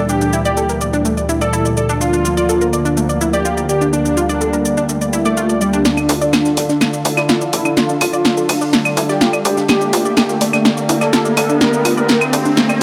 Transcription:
Already playing: D2 A#2 E3 G3
0.09 D4 G4, shaker
0.21 D4, shaker
0.33 E4, shaker
0.45 G4 D5, shaker
0.57 A4, shaker
0.69 A#4, shaker
0.81 D5, shaker
0.93 D4, shaker
1.05 A3, shaker
1.17 D5, shaker
1.29 E4, shaker
1.41 A4 D5, shaker
1.53 E4, shaker
1.65 D5, shaker
1.77 A4 D5, shaker
1.89 D4, shaker
2.01 D3 F3 A#3 D4 F4, shaker
2.13 D4, shaker
2.25 F4, shaker
2.37 F4 D5, shaker
2.49 A4, shaker
2.61 A#4, shaker
2.73 D5, shaker
2.85 D4, shaker
2.97 A3, shaker
3.09 D5, shaker
3.21 E4, shaker
3.33 G4 D5, shaker
3.45 F4, shaker
3.57 D5, shaker
3.69 G4 D5, shaker
3.81 D4, shaker
3.93 G3 D4, shaker
4.05 D4, shaker
4.17 F4, shaker
4.29 D4 D5, shaker
4.41 A4, shaker
4.53 A#4, shaker
4.65 D5, shaker
4.77 D4, shaker
4.89 A3, shaker
5.01 D5, shaker
5.13 E4, shaker
5.25 A3 D5, shaker
5.37 F4, shaker
5.49 D5, shaker
5.61 G3 D5, shaker
5.73 D4, shaker
5.85 D3 D4 F4 A4, snare, ride, riser, shaker
5.97 D4, ride, claves, shaker
6.09 D2 F4, snare, open hi-hat, ride, shaker
6.21 D4 D5, shaker
6.33 A4, snare, ride, claves, shaker
6.45 A4, snare, shaker
6.57 D1 D5, snare, open hi-hat, ride, shaker
6.69 D4, snare, shaker
6.81 A3, snare, ride, claves, shaker
6.93 D5, ride, shaker
7.05 D2 E4, open hi-hat, ride, shaker
7.17 E4 D5, snare, claves, shaker
7.29 F4, snare, ride, shaker
7.41 D5, ride, shaker
7.53 A1 E4 D5, open hi-hat, ride, shaker
7.65 D4, claves, shaker
7.77 D4 F4, snare, ride, shaker
7.89 D4, shaker
8.01 D1 F4, snare, open hi-hat, ride, claves, shaker
8.13 F4 D5, shaker
8.25 A4, snare, ride, shaker
8.37 A4, shaker
8.49 D2 D5, open hi-hat, claves, shaker
8.61 D4, shaker
8.73 A3, snare, ride, shaker
8.85 D5, claves, shaker
8.96 D2 E4, snare, open hi-hat, ride, shaker
9.09 G4 D5, snare, shaker
9.21 F4, snare, ride, shaker
9.33 D5, claves, shaker
9.45 D2 G4 D5, open hi-hat, ride, shaker
9.57 D4, snare, shaker
9.68 A3 A#3 D4 G4, snare, ride, claves, shaker
9.81 D4, ride, shaker
9.93 D2 F4, snare, open hi-hat, ride, shaker
10.05 G4 D5, shaker
10.17 A4, snare, ride, claves, shaker
10.29 A#4, snare, shaker
10.41 D1 D5, snare, open hi-hat, ride, shaker
10.53 D4, snare, claves, shaker
10.65 A3, snare, ride, shaker
10.77 D5, ride, shaker
10.89 D2 E4, open hi-hat, ride, shaker
11.01 A4 D5, snare, claves, shaker
11.13 F4, snare, ride, shaker
11.25 D5, ride, shaker
11.37 A1 A4 D5, snare, open hi-hat, ride, claves, shaker
11.49 D4, shaker
11.61 D4 A#4, snare, ride, shaker
11.73 D4, shaker
11.85 D1 F4, snare, open hi-hat, ride, claves, shaker
11.97 A#4 D5, shaker
12.08 A4, snare, ride, shaker
12.21 A#4, claves, shaker
12.33 D2 D5, open hi-hat, shaker
12.45 D4, shaker
12.57 A3, snare, ride, shaker
12.69 D5, claves, shaker

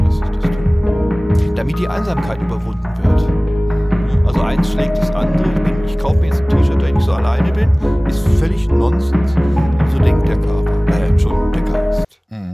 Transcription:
Already playing: D#1 G#3 A#3 D#4 A#4 G#5
0.00 kick, closed hi-hat
0.22 darbuka tek
0.43 G#4, snare, closed hi-hat, darbuka tek
0.66 kick, darbuka tek
0.83 G#3 A#3 G#4, closed hi-hat
0.88 A#1 D#4
0.92 A#4
1.11 snare, darbuka tek
1.30 A#1, kick, closed hi-hat, darbuka tek
1.54 darbuka tek
1.73 D#6, closed hi-hat
1.97 darbuka tek
2.17 G#5, snare, closed hi-hat, darbuka tek
2.40 snare, darbuka tek
2.60 closed hi-hat
2.85 darbuka tek
3.00 G#3 B3 G#4, kick, closed hi-hat
3.04 G#1 D#4, darbuka tek
3.09 A#4
3.27 snare, darbuka tek
3.47 G#4, closed hi-hat
3.70 closed hi-hat, darbuka tek
3.91 snare, closed hi-hat, darbuka tek
4.14 kick, darbuka tek
4.33 D#1 G#3 B3 D#4 A#5, snare, closed hi-hat
4.37 B4
4.57 snare, closed hi-hat, darbuka tek
4.78 D#5, snare, closed hi-hat, darbuka tek
5.01 snare, closed hi-hat, darbuka tek
5.18 G#3 B3, closed hi-hat
5.23 D#4 C#5, snare
5.33 snare, closed hi-hat
5.44 snare, closed hi-hat, darbuka tek
5.55 snare, closed hi-hat
5.65 G#4, snare, closed hi-hat, darbuka tek
5.88 closed hi-hat, darbuka tek
6.08 C#2 G#4, kick, closed hi-hat
6.31 snare, darbuka tek
6.48 G#3 C#4, closed hi-hat
6.52 F4, kick, darbuka tek
6.56 B4
6.76 snare, darbuka tek
6.95 G#5, kick, closed hi-hat
7.18 darbuka tek
7.39 C#5, snare, closed hi-hat, darbuka tek
7.62 kick, darbuka tek
7.80 G#1 G#3 C#4 F4, closed hi-hat
7.84 B4
8.05 snare, darbuka tek
8.26 G#1 F4, kick, closed hi-hat, darbuka tek
8.50 darbuka tek
8.68 C#2 G#3 C#4 F4, closed hi-hat
8.72 A#4
8.92 darbuka tek
9.13 snare, closed hi-hat, darbuka tek
9.35 G#3 C#4 F4, snare, closed hi-hat, darbuka tek
9.39 B4
9.56 G#5, snare, closed hi-hat
9.79 snare, closed hi-hat, darbuka tek
9.97 G#1 G#3 B3 G#4, kick, closed hi-hat, darbuka tek
10.02 D#4 A#4
10.23 snare, darbuka tek
10.43 G#4, closed hi-hat
10.66 closed hi-hat, darbuka tek
10.87 snare, closed hi-hat, darbuka tek
11.10 kick, darbuka tek
11.29 D#1 G#3 B3 D#4 A#5, closed hi-hat
11.33 B4
11.53 snare, darbuka tek
11.74 D#5, closed hi-hat, darbuka tek
11.97 snare, darbuka tek

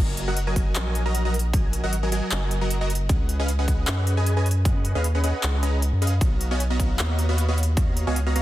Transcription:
Already playing: F#1 F#3 F#4 A#4 D#5 G#5
0.17 closed hi-hat
0.28 F#3 F#4 A#4 D#5 F#5
0.37 closed hi-hat
0.47 F#3 F#4 A#4 D#5 G#5
0.56 kick, closed hi-hat
0.76 A#1, clap, closed hi-hat
0.95 closed hi-hat
1.06 F#3 F#4 A#4 D#5 A#5
1.15 closed hi-hat
1.25 F#3 F#4 A#4 D#5 A#5
1.34 closed hi-hat
1.39 closed hi-hat
1.53 F#3 F#4 A#4 D#5 G#5, kick, closed hi-hat
1.73 closed hi-hat
1.84 G#1 F#3 F#4 A#4 D#5 F#5
1.93 closed hi-hat
2.03 F#3 F#4 A#4 D#5 G#5
2.12 F#3 F#4 A#4 D#5 G#5, closed hi-hat
2.31 F#1, clap, closed hi-hat
2.51 closed hi-hat
2.61 F#3 F#4 A#4 D#5 A#5
2.71 closed hi-hat
2.81 F#3 F#4 A#4 D#5 A#5
2.90 closed hi-hat
2.95 closed hi-hat
3.09 C#2 C#4 G#4 B4 D#5 F#5, kick, closed hi-hat
3.29 closed hi-hat
3.40 C#4 G#4 B4 D#5 F5
3.48 closed hi-hat
3.59 C#4 G#4 B4 D#5 F#5
3.68 C#4 G#4 B4 D#5 F#5, kick, closed hi-hat
3.87 F#2, clap, closed hi-hat
4.07 closed hi-hat
4.17 C#4 G#4 B4 D#5 G#5
4.26 closed hi-hat
4.37 C#4 G#4 B4 D#5 G#5
4.46 closed hi-hat
4.51 closed hi-hat
4.65 C#4 G#4 B4 D#5 F#5, kick, closed hi-hat
4.85 closed hi-hat
4.95 D#2 C#4 G#4 B4 D#5 F5
5.04 closed hi-hat
5.15 C#4 G#4 B4 D#5 F#5
5.24 C#4 G#4 B4 D#5 F#5, closed hi-hat
5.43 C#2, clap, closed hi-hat
5.63 C#4 G#4 B4 D#5 A#5, closed hi-hat
5.82 closed hi-hat
5.93 F#2
6.02 C#4 G#4 B4 D#5 F5, closed hi-hat
6.07 closed hi-hat
6.21 B1 B3 F#4 C#5 D#5 F5 A#5, kick, closed hi-hat
6.41 closed hi-hat
6.51 B3 F#4 C#5 D#5 F5 G#5
6.60 closed hi-hat
6.70 B3 F#4 C#5 D#5 F5 A#5
6.80 B3 F#4 C#5 D#5 F5 A#5, kick, closed hi-hat
6.99 D#2, clap, closed hi-hat
7.19 closed hi-hat
7.29 B3 F#4 C#5 D#5 F5 B5
7.38 closed hi-hat
7.49 B3 F#4 C#5 D#5 F5 B5
7.58 closed hi-hat
7.63 closed hi-hat
7.77 B3 F#4 C#5 D#5 F5 A#5, kick, closed hi-hat
7.97 closed hi-hat
8.07 C#2 B3 F#4 C#5 D#5 F5 G#5
8.16 closed hi-hat
8.26 B3 F#4 C#5 D#5 F5 A#5
8.36 B3 F#4 C#5 D#5 F5 A#5, closed hi-hat

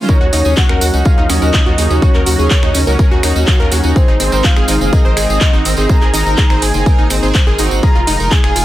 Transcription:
0.08 C#3 F#3 A#3 C#4 D#4 F#4 A#4 C#5, kick, tambourine
0.21 D#2 F#4
0.33 D#2 C#4 D#4 F#4, open hi-hat, tambourine
0.45 D#2 C#4 D#4 G#4, tambourine
0.57 F#4 F#5, kick, clap, tambourine
0.69 D#2 C#4 D#4 F#4 A#4, finger snap
0.81 D#2 F#4, open hi-hat, tambourine
0.93 C#2 C#4 D#4 F#4, tambourine
1.05 C#4 D#4 G#4 F5, kick, tambourine
1.18 D#2 D#4
1.29 D#2 C#4 D#4 F#4 D#5, finger snap, open hi-hat, tambourine
1.42 D#2 C#4 D#4 F#4 A#4, tambourine
1.54 C#4 D#4 A#4, kick, clap, tambourine
1.66 D#2 F#4
1.78 D#2 C#4 D#4 G#4, open hi-hat, tambourine
1.90 D#2 C#4 D#4 F#4, tambourine
2.02 C#4 D#4 F#4 C#5, kick, tambourine
2.14 D#2 A#4, clap
2.26 D#2 C#4 D#4 F#4, open hi-hat, tambourine
2.39 D#2 C#4 D#4 G#4, tambourine
2.50 kick, clap, tambourine
2.63 D#2 C#4 D#4 F#4, finger snap
2.74 D#2 C#4, open hi-hat, tambourine
2.87 C#2 C#4 D#4 F#4 A#4, tambourine
2.99 C#4 G#4 A#4, kick, tambourine
3.11 D#2 F#4
3.23 D#2 C#4 D#4 F#4, finger snap, open hi-hat, tambourine
3.36 D#2 C#4 D#4 F#4, tambourine
3.47 C#4 D#4 F4 F#4, kick, clap, tambourine
3.60 D#2 A#4
3.72 D#2 C#4 D#4 F#4 G#4, open hi-hat, tambourine
3.83 D#2 C#4 D#4 F#4, tambourine
3.96 D#3 G#3 C4 D#4 G#4 C5, kick, tambourine
4.08 G#1 D#4
4.20 G#1 C4 D#4 G#4, open hi-hat, tambourine
4.32 G#1 C4 D#4 A#4 C5, tambourine
4.44 C5 F5, kick, clap, tambourine
4.56 G#1 C4 D#4 G#4, finger snap
4.68 G#1 D#4, open hi-hat, tambourine
4.81 F#1 C4 D#4 G#4, tambourine
4.93 C4 D#4 G#4 A#4 D#5, kick, tambourine
5.05 G#1 C5
5.17 G#1 C4 D#4 G#4, finger snap, open hi-hat, tambourine
5.29 G#1 C4 D#4 G#4, tambourine
5.41 C4 D#4 F#4, kick, clap, tambourine
5.53 G#1 D#4
5.65 G#1 C4 D#4 A#4, open hi-hat, tambourine
5.77 G#1 C4 D#4 G#4 C5, tambourine
5.89 A#3 C4 D#4 G#4 C5 A#5, kick, tambourine
6.01 G#1 G#4, clap
6.13 G#1 C4 D#4 G#4, open hi-hat, tambourine
6.26 G#1 C4 D#4 A#4, tambourine
6.38 G#4, kick, clap, tambourine
6.50 G#1 C4 D#4 G#4 C5, finger snap
6.62 G#1 G#4 G#5, open hi-hat, tambourine
6.74 F#1 C4 D#4 G#4, tambourine
6.86 C4 D#4 A#4, kick, tambourine
6.98 G#1 D#4
7.10 G#1 C4 D#4 G#4, finger snap, open hi-hat, tambourine
7.23 G#1 C4 D#4 G#4 C5, tambourine
7.35 C5, kick, clap, tambourine
7.47 G#1 C4 D#4 G#4 A#4
7.58 G#1 C4 D#4 F#4, open hi-hat, tambourine
7.71 G#1, tambourine
7.83 F3 G#3 D#4 F4 G#4 A#5, kick, tambourine
7.95 F1 F4
8.07 F1 D#4 F4 G#4, open hi-hat, tambourine
8.20 F1 D#4 F4 A#4, tambourine
8.31 G#4 G#5, kick, clap, tambourine
8.44 F1 D#4 F4 G#4, finger snap
8.56 F1 F4, open hi-hat, tambourine

